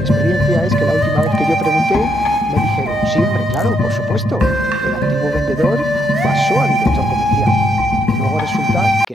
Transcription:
0.09 0.67 D5 medium
0.09 taiko low-mid loud
0.09 taiko mid loud
0.09 taiko high medium
0.09 high woodblock soft
0.40 taiko medium
0.40 taiko low-mid medium
0.40 taiko mid medium
0.40 taiko high soft
0.40 high woodblock soft
0.56 taiko high medium
0.71 1.04 D5 medium
0.71 taiko low-mid medium
0.71 taiko mid medium
0.71 taiko high medium
0.71 high woodblock medium
0.87 high woodblock soft
1.02 1.28 D#5 medium
1.02 taiko low-mid medium
1.02 taiko mid medium
1.17 taiko low-mid medium
1.17 taiko mid medium
1.17 taiko high medium
1.17 high woodblock soft
1.26 1.34 G#5 medium
1.32 1.63 G5 medium
1.32 taiko high medium
1.32 high woodblock soft
1.64 1.96 G5 medium
1.64 high woodblock medium
1.80 taiko high medium
1.94 2.55 G#5 medium
1.94 taiko rim medium
1.94 taiko medium
1.94 taiko high medium
1.94 high woodblock soft
2.25 taiko rim medium
2.41 taiko high soft
2.55 2.88 G5 medium
2.55 taiko low-mid medium
2.55 taiko high medium
2.55 high woodblock soft
2.86 3.73 D#5 medium
2.86 taiko medium
2.86 high woodblock soft
3.03 taiko low-mid medium
3.03 taiko high soft
3.18 taiko low-mid medium
3.18 taiko high medium
3.18 high woodblock medium
3.33 high woodblock soft
3.49 taiko low-mid medium
3.64 taiko low-mid medium
3.64 taiko high medium
3.64 high woodblock soft
3.73 3.80 D#5 medium
3.79 4.16 D5 medium
3.79 taiko low-mid loud
3.79 taiko high medium
3.79 high woodblock soft
4.10 taiko low-mid loud
4.10 high woodblock soft
4.25 taiko high medium
4.40 5.03 C5 medium
4.40 taiko rim medium
4.40 taiko medium
4.40 taiko high medium
4.40 high woodblock medium
4.72 taiko rim medium
4.87 taiko high soft
5.02 5.56 D5 medium
5.02 taiko mid medium
5.02 taiko high medium
5.02 high woodblock soft
5.33 taiko medium
5.33 high woodblock soft
5.48 taiko mid medium
5.48 taiko high medium
5.56 5.65 D#5 medium
5.63 6.26 D5 medium
5.63 taiko mid loud
5.63 taiko high medium
5.63 high woodblock medium
5.79 high woodblock soft
5.95 taiko mid medium
6.09 taiko mid medium
6.09 taiko high medium
6.09 high woodblock soft
6.25 6.87 G5 medium
6.25 taiko mid medium
6.25 taiko high medium
6.25 high woodblock soft
6.55 taiko mid loud
6.55 high woodblock soft
6.70 taiko high medium
6.85 7.48 G#5 medium
6.85 taiko loud
6.85 taiko high medium
6.85 high woodblock soft
7.01 taiko low-mid medium
7.31 taiko low-mid loud
7.31 taiko high soft
7.46 8.07 G5 medium
7.46 taiko low-mid loud
7.46 taiko high medium
7.46 high woodblock soft
7.78 taiko medium
7.78 high woodblock soft
7.92 taiko low-mid medium
7.92 taiko high medium
8.08 9.05 G5 medium
8.08 taiko low-mid loud
8.08 taiko high medium
8.08 high woodblock soft
8.24 high woodblock soft
8.39 taiko rim medium
8.54 taiko high medium
8.54 high woodblock soft
8.69 taiko low-mid loud
8.69 taiko high medium
8.69 high woodblock soft
9.00 high woodblock soft

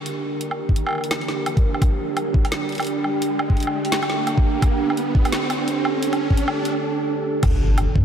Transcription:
0.00 7.39 D4 medium
0.00 7.39 G4 medium
0.00 1.81 A#4 medium
0.00 riser medium
0.06 closed hi-hat medium
0.41 closed hi-hat medium
0.51 low woodblock soft
0.69 kick medium
0.76 closed hi-hat medium
0.87 low woodblock medium
0.89 low woodblock medium
0.91 low woodblock soft
0.93 low woodblock soft
0.98 low woodblock soft
1.01 open hi-hat medium
1.01 low woodblock soft
1.11 snare loud
1.11 closed hi-hat medium
1.11 low woodblock soft
1.21 open hi-hat soft
1.28 snare medium
1.46 closed hi-hat medium
1.46 low woodblock medium
1.57 kick loud
1.57 closed hi-hat soft
1.74 low woodblock soft
1.82 4.62 G5 medium
1.82 kick loud
1.82 closed hi-hat medium
1.82 low woodblock soft
2.17 closed hi-hat medium
2.17 low woodblock medium
2.34 kick loud
2.45 open hi-hat medium
2.45 low woodblock medium
2.52 snare loud
2.52 closed hi-hat medium
2.69 open hi-hat soft
2.72 open hi-hat soft
2.75 open hi-hat soft
2.78 open hi-hat soft
2.78 low woodblock medium
2.80 open hi-hat soft
2.83 open hi-hat medium
2.85 closed hi-hat medium
2.85 open hi-hat medium
3.04 low woodblock soft
3.22 closed hi-hat medium
3.39 low woodblock medium
3.50 kick medium
3.57 closed hi-hat soft
3.60 closed hi-hat soft
3.63 closed hi-hat soft
3.67 low woodblock medium
3.85 open hi-hat medium
3.92 snare loud
3.92 closed hi-hat medium
4.03 open hi-hat soft
4.03 low woodblock medium
4.10 snare medium
4.27 closed hi-hat medium
4.27 low woodblock soft
4.38 kick loud
4.62 7.43 A4 medium
4.62 kick loud
4.62 closed hi-hat medium
4.62 low woodblock medium
4.90 low woodblock medium
4.97 closed hi-hat medium
5.15 kick loud
5.25 open hi-hat medium
5.25 low woodblock medium
5.32 snare loud
5.32 closed hi-hat medium
5.50 open hi-hat medium
5.50 low woodblock medium
5.68 closed hi-hat medium
5.85 low woodblock medium
6.03 closed hi-hat medium
6.13 closed hi-hat soft
6.13 low woodblock medium
6.30 kick medium
6.37 closed hi-hat medium
6.48 low woodblock medium
6.65 open hi-hat medium
7.43 7.87 G1 loud
7.43 8.04 D4 medium
7.43 8.04 G4 medium
7.43 8.04 G5 medium
7.43 kick loud
7.43 closed hi-hat medium
7.43 crash loud
7.43 impact medium
7.43 low woodblock medium
7.78 closed hi-hat medium
7.78 low woodblock medium
7.95 8.04 G2 loud
7.95 kick loud

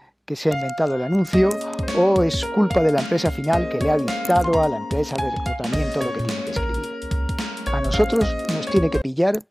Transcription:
0.51 1.29 F5 medium
1.33 3.49 A#3 medium
1.33 3.50 C#4 medium
1.33 3.50 G#4 medium
1.33 3.50 C#5 medium
1.33 1.85 D#5 medium
1.33 kick loud
1.33 closed hi-hat medium
1.61 closed hi-hat medium
1.79 kick medium
1.79 closed hi-hat soft
1.83 1.88 C5 medium
1.88 2.39 C#5 medium
1.88 snare loud
1.88 closed hi-hat medium
2.16 kick medium
2.16 closed hi-hat medium
2.34 kick medium
2.34 closed hi-hat medium
2.43 2.69 A#4 medium
2.43 closed hi-hat medium
2.70 3.56 F5 medium
2.70 kick medium
2.70 closed hi-hat medium
2.89 closed hi-hat medium
2.98 snare loud
2.98 closed hi-hat medium
3.25 kick medium
3.25 closed hi-hat medium
3.44 closed hi-hat medium
3.52 5.42 A#3 medium
3.52 5.42 C#4 medium
3.52 5.42 G#4 medium
3.52 3.63 A#4 medium
3.52 3.79 D#5 medium
3.52 kick loud
3.52 closed hi-hat medium
3.61 5.46 C5 medium
3.81 4.09 C#5 medium
3.81 kick medium
3.81 closed hi-hat medium
3.99 closed hi-hat soft
4.08 4.46 F5 medium
4.08 snare loud
4.08 closed hi-hat medium
4.36 kick medium
4.36 closed hi-hat medium
4.44 4.54 C6 medium
4.53 5.42 A#5 medium
4.53 kick medium
4.53 closed hi-hat medium
4.63 closed hi-hat medium
4.91 kick medium
4.91 closed hi-hat medium
5.09 closed hi-hat medium
5.18 5.44 G#5 loud
5.18 kick medium
5.18 closed hi-hat medium
5.36 kick medium
5.46 5.52 F5 loud
5.46 kick medium
5.46 closed hi-hat medium
5.64 snare medium
5.64 closed hi-hat medium
5.73 5.88 A#1 loud
5.73 7.89 A#3 medium
5.73 7.90 C#4 medium
5.73 7.90 G#4 medium
5.73 5.83 B4 medium
5.73 6.01 D#5 loud
5.73 kick loud
5.73 closed hi-hat medium
5.73 crash medium
5.82 7.94 C#5 medium
5.92 closed hi-hat medium
6.01 6.09 A#2 soft
6.01 6.58 C#5 medium
6.01 closed hi-hat medium
6.19 6.27 A#2 loud
6.19 closed hi-hat soft
6.29 snare loud
6.29 closed hi-hat medium
6.47 closed hi-hat soft
6.56 6.78 A#1 medium
6.56 7.70 A#4 medium
6.56 kick medium
6.56 closed hi-hat medium
6.74 closed hi-hat medium
6.84 closed hi-hat medium
7.02 7.06 C#2 soft
7.02 closed hi-hat soft
7.11 7.25 C#2 medium
7.11 kick medium
7.11 closed hi-hat medium
7.29 kick medium
7.29 closed hi-hat medium
7.39 snare loud
7.39 closed hi-hat medium
7.57 closed hi-hat medium
7.66 7.81 A#1 medium
7.66 7.95 C#5 medium
7.66 closed hi-hat medium
7.84 7.92 G#1 medium
7.84 closed hi-hat medium
7.93 8.08 A#1 loud
7.93 9.02 A#3 medium
7.93 9.02 C#4 medium
7.93 9.02 G#4 medium
7.93 9.02 C5 medium
7.93 8.22 F5 loud
7.93 kick loud
7.93 closed hi-hat medium
8.12 closed hi-hat soft
8.21 8.35 A#1 medium
8.21 8.64 D#5 loud
8.21 kick loud
8.21 closed hi-hat medium
8.39 closed hi-hat soft
8.49 snare loud
8.49 closed hi-hat medium
8.67 8.95 C#5 medium
8.67 closed hi-hat medium
8.76 8.84 A#1 soft
8.76 kick medium
8.76 closed hi-hat medium
8.94 9.02 A#1 medium
8.94 9.02 C5 medium
8.94 closed hi-hat medium

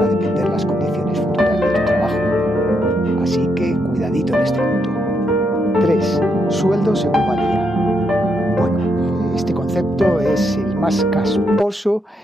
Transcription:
0.00 1.37 G2 soft
0.00 0.46 A4 medium
0.11 0.30 F3 soft
0.24 0.34 A#3 soft
0.24 0.35 D4 soft
0.34 0.72 D3 soft
0.43 1.15 G4 medium
0.56 0.76 F3 soft
0.69 0.80 A#3 soft
0.69 0.80 D4 soft
0.80 1.19 D3 soft
1.05 1.24 F3 soft
1.16 1.27 A#3 soft
1.16 1.27 D4 soft
1.29 1.41 D3 soft
1.39 2.80 D2 medium
1.39 1.63 D5 loud
1.52 1.71 F3 medium
1.62 1.74 A3 soft
1.62 1.75 D4 soft
1.62 1.75 C5 medium
1.74 2.14 A2 soft
1.74 1.87 D#5 medium
1.87 2.35 D5 medium
1.99 2.18 F3 medium
2.10 2.22 A3 soft
2.10 2.22 D4 medium
2.23 2.62 A2 soft
2.32 2.58 A4 medium
2.46 2.66 F3 soft
2.55 2.69 A3 soft
2.55 2.69 D4 soft
2.55 2.70 A#4 medium
2.68 2.83 A2 soft
2.68 2.83 C5 medium
2.82 4.29 F2 soft
2.82 3.33 A#4 medium
2.96 3.17 F3 soft
3.06 3.19 A3 soft
3.06 3.19 C4 soft
3.21 3.61 C3 soft
3.32 4.08 A4 medium
3.43 3.65 F3 soft
3.58 3.70 A3 soft
3.58 3.70 C4 soft
3.70 4.11 C3 soft
3.97 4.17 F3 soft
4.09 4.21 A3 soft
4.09 4.21 C4 soft
4.22 4.34 C3 soft
4.33 5.73 C3 medium
4.33 4.58 D5 medium
4.47 4.57 A#3 soft
4.58 4.69 A#3 soft
4.58 4.70 D#4 soft
4.58 5.30 C5 medium
4.72 5.09 G3 soft
4.95 5.04 A#3 soft
5.06 5.17 A#3 soft
5.06 5.17 D#4 soft
5.17 5.55 G3 soft
5.28 5.76 A#4 medium
5.40 5.51 A#3 soft
5.52 5.63 A#3 soft
5.52 5.64 D#4 soft
5.65 5.77 G3 soft
5.75 7.12 G2 medium
5.75 6.15 A4 medium
5.90 6.08 F3 soft
6.00 6.10 A#3 soft
6.00 6.11 D4 soft
6.13 6.49 D3 soft
6.13 6.23 A4 medium
6.22 6.92 G4 medium
6.34 6.53 F3 medium
6.46 6.57 A#3 soft
6.46 6.56 D4 medium
6.59 6.96 D3 soft
6.81 7.00 F3 soft
6.94 7.04 A#3 soft
6.94 7.04 D4 soft
7.04 7.16 D3 soft
7.14 8.54 D2 medium
7.14 7.39 G5 loud
7.28 7.46 F3 medium
7.38 7.49 A3 soft
7.38 7.50 F4 medium
7.38 8.10 F5 medium
7.52 7.89 A2 medium
7.76 7.94 F3 medium
7.86 7.97 A3 soft
7.86 7.97 F4 medium
8.00 8.37 A2 medium
8.09 8.58 D5 medium
8.23 8.42 F3 soft
8.37 8.47 A3 soft
8.37 8.46 F4 soft
8.48 8.59 A2 soft
8.57 10.02 F2 medium
8.57 9.56 C5 medium
8.71 8.90 F3 soft
8.83 8.94 A3 soft
8.83 8.94 F4 soft
8.97 9.36 C3 soft
9.19 9.39 F3 soft
9.32 9.43 A3 soft
9.32 9.44 F4 soft
9.44 9.83 C3 soft
9.68 9.88 F3 soft
9.81 9.92 A3 soft
9.81 9.92 F4 soft
9.92 10.05 C3 soft
10.01 11.43 C2 soft
10.01 10.27 D5 medium
10.16 10.36 G3 soft
10.25 10.39 A#3 soft
10.25 10.39 D#4 soft
10.25 10.98 C5 medium
10.37 10.77 G2 soft
10.62 10.82 G3 soft
10.76 10.87 A#3 soft
10.76 10.87 D#4 soft
10.90 11.27 G2 soft
10.99 11.23 A#4 medium
11.13 11.32 G3 soft
11.24 11.35 A#3 soft
11.24 11.35 D#4 soft
11.24 11.36 A4 medium
11.35 11.48 G2 soft
11.35 11.47 G4 soft
11.47 11.60 G2 medium
11.47 11.59 A4 medium

